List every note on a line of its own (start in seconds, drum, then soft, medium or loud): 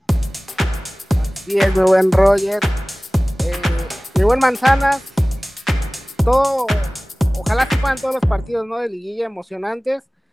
0.09 kick loud
0.09 closed hi-hat medium
0.09 ride medium
0.09 shaker medium
0.23 closed hi-hat medium
0.23 shaker soft
0.34 open hi-hat loud
0.34 ride medium
0.48 snare soft
0.48 closed hi-hat soft
0.48 shaker medium
0.60 kick loud
0.60 snare loud
0.60 clap loud
0.60 closed hi-hat medium
0.60 ride medium
0.60 shaker medium
0.74 closed hi-hat medium
0.74 shaker soft
0.85 open hi-hat loud
0.85 ride medium
1.00 shaker medium
1.11 kick loud
1.11 closed hi-hat medium
1.11 ride medium
1.11 shaker medium
1.24 closed hi-hat medium
1.24 shaker soft
1.36 open hi-hat loud
1.36 ride medium
1.50 closed hi-hat soft
1.50 ride soft
1.50 shaker medium
1.61 kick loud
1.61 snare loud
1.61 clap loud
1.61 closed hi-hat medium
1.61 ride medium
1.61 shaker medium
1.75 closed hi-hat medium
1.75 shaker soft
1.87 open hi-hat loud
1.87 ride medium
2.01 shaker medium
2.12 kick loud
2.12 closed hi-hat medium
2.12 ride medium
2.12 shaker medium
2.26 closed hi-hat medium
2.26 shaker soft
2.38 open hi-hat loud
2.38 ride medium
2.52 closed hi-hat soft
2.52 shaker medium
2.63 kick loud
2.63 snare loud
2.63 clap loud
2.63 closed hi-hat medium
2.63 ride medium
2.63 shaker medium
2.77 closed hi-hat medium
2.77 shaker soft
2.89 open hi-hat medium
2.89 open hi-hat loud
3.03 shaker medium
3.14 kick loud
3.14 closed hi-hat medium
3.14 ride medium
3.14 shaker medium
3.28 closed hi-hat soft
3.28 shaker soft
3.39 kick medium
3.39 open hi-hat loud
3.39 ride medium
3.53 clap soft
3.53 closed hi-hat soft
3.53 shaker medium
3.65 kick loud
3.65 clap loud
3.65 closed hi-hat medium
3.65 ride medium
3.65 shaker medium
3.79 snare soft
3.79 closed hi-hat medium
3.79 shaker soft
3.90 snare loud
3.90 open hi-hat loud
3.90 ride medium
4.05 shaker medium
4.16 kick loud
4.16 closed hi-hat medium
4.16 ride medium
4.16 shaker medium
4.30 closed hi-hat medium
4.30 shaker soft
4.41 open hi-hat loud
4.41 ride medium
4.55 snare medium
4.55 closed hi-hat soft
4.55 shaker medium
4.66 kick loud
4.66 snare loud
4.66 clap loud
4.66 closed hi-hat medium
4.66 ride medium
4.66 shaker medium
4.80 closed hi-hat medium
4.80 shaker soft
4.92 open hi-hat loud
4.92 ride medium
5.06 shaker medium
5.17 kick loud
5.17 closed hi-hat medium
5.17 ride medium
5.17 shaker medium
5.31 closed hi-hat medium
5.31 shaker soft
5.43 open hi-hat loud
5.43 ride medium
5.57 closed hi-hat soft
5.57 ride soft
5.57 shaker medium
5.68 kick loud
5.68 snare loud
5.68 clap loud
5.68 closed hi-hat medium
5.68 ride medium
5.68 shaker medium
5.82 closed hi-hat medium
5.82 shaker soft
5.94 open hi-hat loud
5.94 ride medium
6.08 shaker medium
6.19 kick loud
6.19 closed hi-hat medium
6.19 shaker medium
6.33 closed hi-hat soft
6.33 shaker soft
6.45 open hi-hat loud
6.58 closed hi-hat soft
6.58 shaker medium
6.70 kick loud
6.70 clap loud
6.70 closed hi-hat medium
6.70 shaker medium
6.84 closed hi-hat medium
6.84 shaker soft
6.95 open hi-hat loud
7.10 shaker medium
7.21 kick loud
7.21 closed hi-hat medium
7.21 shaker medium
7.35 closed hi-hat medium
7.35 shaker soft
7.46 kick medium
7.46 open hi-hat loud
7.60 clap soft
7.60 closed hi-hat soft
7.60 shaker medium
7.71 kick loud
7.71 clap loud
7.71 closed hi-hat medium
7.71 shaker medium
7.85 closed hi-hat soft
7.85 shaker soft
7.97 open hi-hat loud
8.12 shaker medium
8.23 kick loud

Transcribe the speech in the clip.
Así es, mi buen Roger. Eh, mi buen Manzanas, todo, ojalá si fueran todos los partidos ¿no? de liguilla emocionantes,